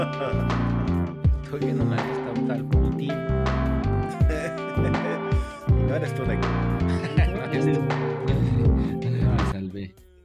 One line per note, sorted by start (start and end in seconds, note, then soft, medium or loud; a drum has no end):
0.00 1.56 D3 medium
0.00 1.57 A#3 medium
0.00 1.57 C4 medium
0.00 0.84 D4 loud
0.00 1.58 G4 medium
0.13 closed hi-hat loud
0.32 0.81 A#1 medium
0.32 closed hi-hat soft
0.51 clap loud
0.51 closed hi-hat medium
0.70 closed hi-hat soft
0.88 1.02 F2 medium
0.88 closed hi-hat medium
1.07 closed hi-hat soft
1.25 kick loud
1.25 closed hi-hat medium
1.44 closed hi-hat soft
1.61 2.31 D3 medium
1.61 2.31 A#3 medium
1.61 2.31 C4 medium
1.61 2.32 G4 loud
1.61 closed hi-hat medium
1.81 1.94 A#2 medium
1.81 closed hi-hat soft
1.99 clap loud
1.99 closed hi-hat medium
2.18 closed hi-hat soft
2.35 2.68 D3 medium
2.35 2.68 A#3 medium
2.35 2.69 C4 medium
2.35 2.69 G4 medium
2.35 closed hi-hat loud
2.55 closed hi-hat soft
2.71 2.87 C2 medium
2.71 4.72 E3 medium
2.71 4.72 A3 medium
2.71 4.73 C4 medium
2.71 4.73 G4 medium
2.71 kick loud
2.71 closed hi-hat medium
2.92 closed hi-hat soft
3.10 3.85 E4 loud
3.10 closed hi-hat medium
3.29 3.77 C2 medium
3.29 closed hi-hat soft
3.47 clap loud
3.47 closed hi-hat medium
3.66 closed hi-hat soft
3.83 3.99 G1 medium
3.83 4.15 G4 loud
3.83 closed hi-hat loud
4.03 closed hi-hat soft
4.14 4.23 F4 medium
4.21 4.59 E4 loud
4.21 kick loud
4.21 closed hi-hat medium
4.40 closed hi-hat soft
4.58 5.61 D4 loud
4.58 closed hi-hat medium
4.76 4.91 G1 medium
4.76 5.29 E3 medium
4.76 5.30 A3 medium
4.76 5.30 C4 medium
4.76 5.30 G4 loud
4.76 closed hi-hat soft
4.95 clap loud
4.95 closed hi-hat medium
5.14 closed hi-hat soft
5.32 kick medium
5.32 closed hi-hat medium
5.51 closed hi-hat soft
5.62 5.70 D4 medium
5.67 5.84 A#1 medium
5.67 7.49 A#2 medium
5.67 7.49 D3 medium
5.67 6.08 C4 loud
5.67 7.50 C4 medium
5.67 7.50 G4 medium
5.67 kick loud
5.67 closed hi-hat medium
5.88 closed hi-hat soft
6.06 6.82 A#3 loud
6.06 closed hi-hat medium
6.25 6.73 A#1 medium
6.25 closed hi-hat soft
6.43 clap loud
6.43 closed hi-hat medium
6.62 closed hi-hat soft
6.80 6.95 F2 medium
6.80 7.19 A3 medium
6.80 closed hi-hat medium
6.99 closed hi-hat soft
7.17 8.28 A#3 loud
7.17 kick loud
7.17 closed hi-hat medium
7.36 closed hi-hat soft
7.53 7.68 D3 medium
7.53 7.69 A#3 medium
7.53 7.69 C4 medium
7.53 7.69 G4 loud
7.53 closed hi-hat medium
7.72 8.60 D3 medium
7.72 8.61 A#3 medium
7.72 8.61 C4 medium
7.72 8.62 A#4 medium
7.72 closed hi-hat soft
7.91 clap loud
7.91 closed hi-hat medium
8.10 closed hi-hat soft
8.28 8.43 A#1 loud
8.28 closed hi-hat medium
8.47 8.61 G1 loud
8.47 closed hi-hat soft
8.64 8.80 C2 medium
8.64 9.52 E3 medium
8.64 9.52 A3 medium
8.64 9.52 C4 medium
8.64 9.52 G4 medium
8.64 kick loud
8.64 closed hi-hat medium
8.64 high conga soft
8.84 closed hi-hat soft
8.84 high conga soft
9.02 closed hi-hat medium
9.21 9.52 C2 medium
9.21 closed hi-hat soft
9.21 high conga medium
9.39 clap loud
9.39 closed hi-hat medium
9.39 high conga soft